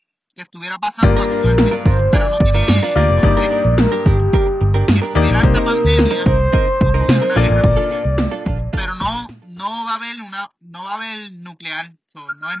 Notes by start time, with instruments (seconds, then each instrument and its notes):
1.02 fingered electric bass G1, grand piano G2 A#3 F4 G4 D5, soft synth lead A#4, muted clean electric guitar stroke, kick, closed hi-hat
1.16 clean electric guitar D4 F4 A#4, closed hi-hat
1.30 clean electric guitar D4 F4 A#4, closed hi-hat
1.44 fingered electric bass A#1, closed hi-hat
1.58 muted clean electric guitar stroke, snare, closed hi-hat
1.71 clean electric guitar D4 F4 A#4, closed hi-hat
1.86 fingered electric bass G1, clean electric guitar D4 F4 A#4, soft synth lead C5, kick, closed hi-hat
1.99 muted clean electric guitar stroke, closed hi-hat
2.13 clean electric guitar D4 F4 A#4, soft synth lead D5, kick, closed hi-hat
2.27 muted clean electric guitar stroke, closed hi-hat
2.40 fingered electric bass G1, muted clean electric guitar stroke, kick, closed hi-hat
2.54 clean electric guitar D4 F4 A#4, closed hi-hat
2.68 fingered electric bass G2, muted clean electric guitar stroke, snare, closed hi-hat
2.82 clean electric guitar D4 F4 A#4, closed hi-hat
2.95 fingered electric bass D2, grand piano A#3 F4 G4 D5, clean electric guitar D4 F4 A#4, soft synth lead D5, closed hi-hat
3.09 fingered electric bass F1, muted clean electric guitar stroke, closed hi-hat
3.23 fingered electric bass G1, grand piano G2 A#3 D#4 G4 D5, muted clean electric guitar stroke, kick, closed hi-hat
3.37 clean electric guitar D4 G4 A#4, closed hi-hat
3.50 clean electric guitar D4 G4 A#4, closed hi-hat
3.64 fingered electric bass A#1, muted clean electric guitar stroke, closed hi-hat
3.78 soft synth lead A#4, muted clean electric guitar stroke, snare, closed hi-hat
3.92 clean electric guitar D4 G4 A#4, closed hi-hat
4.06 fingered electric bass G1, clean electric guitar D4 G4 A#4, soft synth lead G4, kick, closed hi-hat
4.20 closed hi-hat
4.33 clean electric guitar D4 G4 A#4, kick, closed hi-hat
4.47 muted clean electric guitar stroke, closed hi-hat
4.61 fingered electric bass G1, muted clean electric guitar stroke, closed hi-hat
4.74 clean electric guitar D4 G4 A#4, closed hi-hat
4.88 fingered electric bass G2, muted clean electric guitar stroke, snare, closed hi-hat
5.02 clean electric guitar D4 G4 A#4, closed hi-hat
5.15 fingered electric bass D#2, grand piano A#3 D#4 G4 D5, clean electric guitar D4 G4 A#4, closed hi-hat
5.29 fingered electric bass A#1, closed hi-hat
5.43 fingered electric bass C2, grand piano C3 A#3 D#4 G4 C5, soft synth lead A#4, muted clean electric guitar stroke, kick, closed hi-hat
5.57 clean electric guitar C4 D#4 A#4, closed hi-hat
5.70 clean electric guitar C4 D#4 A#4, closed hi-hat
5.84 fingered electric bass D2, muted clean electric guitar stroke, closed hi-hat
5.98 muted clean electric guitar stroke, snare, closed hi-hat
6.11 clean electric guitar C4 D#4 A#4, closed hi-hat
6.25 fingered electric bass C2, clean electric guitar C4 D#4 A#4, soft synth lead C5, kick, closed hi-hat
6.39 muted clean electric guitar stroke, closed hi-hat
6.53 clean electric guitar C4 D#4 A#4, kick, closed hi-hat
6.67 muted clean electric guitar stroke, closed hi-hat
6.81 fingered electric bass C2, muted clean electric guitar stroke, kick, closed hi-hat
6.94 clean electric guitar C4 D#4 A#4, closed hi-hat
7.08 fingered electric bass C3, snare, closed hi-hat
7.22 clean electric guitar C4 D#4 A#4, closed hi-hat
7.35 fingered electric bass A#1, grand piano A#2 A#3 F4 A4 D5, clean electric guitar D4 F4 A4, soft synth lead D5, closed hi-hat
7.49 fingered electric bass A1, muted clean electric guitar stroke, closed hi-hat
7.63 fingered electric bass A#1, muted clean electric guitar stroke, kick, closed hi-hat
7.76 clean electric guitar D4 F4 A4, closed hi-hat
7.90 clean electric guitar D4 F4 A4, closed hi-hat
8.04 fingered electric bass C2, muted clean electric guitar stroke, closed hi-hat
8.18 muted clean electric guitar stroke, snare, closed hi-hat
8.31 clean electric guitar D4 F4 A4, closed hi-hat
8.45 fingered electric bass A#1, clean electric guitar D4 F4 A4, kick, closed hi-hat
8.59 muted clean electric guitar stroke, closed hi-hat
8.73 clean electric guitar D4 F4 A4, kick, closed hi-hat
8.87 closed hi-hat
9.01 fingered electric bass A#1, muted clean electric guitar stroke, kick, closed hi-hat
9.14 clean electric guitar D4 F4 A4, closed hi-hat
9.28 fingered electric bass A#2, muted clean electric guitar stroke, snare, closed hi-hat
9.42 clean electric guitar D4 F4 A4, closed hi-hat
9.56 fingered electric bass G2, grand piano A#3 F4 A4 F5, clean electric guitar D4 F4 A4, closed hi-hat
9.70 fingered electric bass A1, closed hi-hat